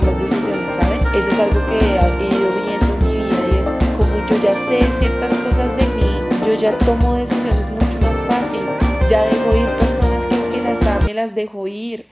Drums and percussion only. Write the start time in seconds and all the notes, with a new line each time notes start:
0.02 kick, closed hi-hat
0.31 snare, clap, closed hi-hat
0.52 closed hi-hat
0.82 kick, snare, clap, closed hi-hat
1.01 kick, closed hi-hat
1.31 snare, clap, closed hi-hat
1.52 kick, closed hi-hat
1.81 kick, snare, clap, closed hi-hat
2.01 kick, closed hi-hat
2.31 snare, clap, closed hi-hat
2.51 closed hi-hat
2.81 kick, snare, clap, closed hi-hat
3.01 kick, closed hi-hat
3.31 snare, clap, closed hi-hat
3.51 kick, closed hi-hat
3.81 kick, snare, clap, closed hi-hat
4.01 kick, closed hi-hat
4.31 snare, clap, closed hi-hat
4.51 closed hi-hat
4.81 kick, snare, clap, closed hi-hat
5.01 kick, closed hi-hat
5.31 snare, clap, closed hi-hat
5.52 kick, closed hi-hat
5.81 kick, snare, clap, closed hi-hat
6.01 kick, closed hi-hat
6.31 snare, clap, closed hi-hat
6.51 closed hi-hat
6.81 kick, snare, clap, closed hi-hat
7.01 kick, closed hi-hat
7.31 snare, clap, closed hi-hat
7.51 kick, closed hi-hat
7.81 kick, snare, clap, closed hi-hat
8.01 kick, closed hi-hat
8.31 snare, clap, closed hi-hat
8.51 closed hi-hat
8.81 kick, snare, clap, closed hi-hat
9.01 kick, closed hi-hat
9.31 snare, clap, closed hi-hat
9.52 kick, closed hi-hat
9.81 kick, snare, clap, closed hi-hat
10.02 kick, closed hi-hat
10.31 snare, clap, closed hi-hat
10.51 closed hi-hat
10.81 kick, snare, clap, closed hi-hat
11.01 kick, closed hi-hat